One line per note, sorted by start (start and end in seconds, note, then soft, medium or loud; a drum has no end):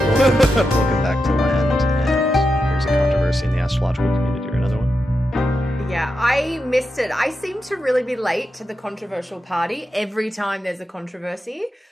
0.00 0.10 G1 medium
0.00 0.66 G2 medium
0.00 0.14 G3 loud
0.00 0.97 G3 medium
0.00 0.11 D4 loud
0.00 0.15 D4 loud
0.00 0.96 D4 medium
0.00 0.12 G4 medium
0.00 0.15 G4 loud
0.00 0.12 A#4 loud
0.00 0.14 A#4 medium
0.00 0.97 A#4 medium
0.00 0.38 C5 medium
0.15 0.37 G1 loud
0.15 0.86 D4 medium
0.15 0.41 D4 soft
0.15 0.87 G4 medium
0.15 0.42 G4 medium
0.15 0.42 A#4 medium
0.15 0.69 C5 loud
0.15 closed hi-hat medium
0.41 0.65 G1 loud
0.41 0.69 G3 medium
0.41 0.69 D4 medium
0.41 0.69 G4 medium
0.41 0.68 A#4 medium
0.41 kick loud
0.41 snare loud
0.41 closed hi-hat medium
0.69 0.92 A#1 loud
0.69 1.34 C4 medium
0.69 0.98 D4 soft
0.69 0.97 G4 medium
0.69 0.96 A#4 medium
0.69 1.34 C5 loud
0.69 closed hi-hat medium
0.69 floor tom medium
0.97 1.19 C2 medium
1.24 1.47 C2 medium
1.24 2.02 D#3 soft
1.24 2.02 A#3 soft
1.24 1.38 D4 medium
1.39 1.68 D4 medium
1.39 1.71 D5 medium
1.52 1.74 C2 medium
1.70 2.04 C4 medium
1.70 2.07 C5 medium
1.79 2.12 C2 medium
2.07 2.32 D#4 medium
2.07 2.34 D#5 medium
2.34 2.56 C2 medium
2.34 2.85 G4 medium
2.34 2.84 G5 loud
2.61 2.83 C2 medium
2.87 3.11 C2 medium
2.87 3.97 D4 medium
2.87 4.75 D5 medium
3.16 3.38 B1 medium
3.43 3.65 B1 medium
3.71 3.93 B1 medium
3.98 4.31 B1 medium
3.98 4.34 G3 soft
3.98 4.34 B3 soft
3.98 4.34 D4 soft
4.53 4.75 B1 medium
4.80 5.02 B1 medium
5.07 5.29 B1 medium
5.32 8.48 C2 medium
5.32 8.46 A#3 medium
5.32 8.48 D#4 medium
5.32 8.49 G4 medium
5.37 8.51 C5 medium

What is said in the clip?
welcome, welcome back to land. And here's a controversy in the astrological community or another one. Yeah, I missed it. I seem to really be late to the controversial party every time there's a controversy.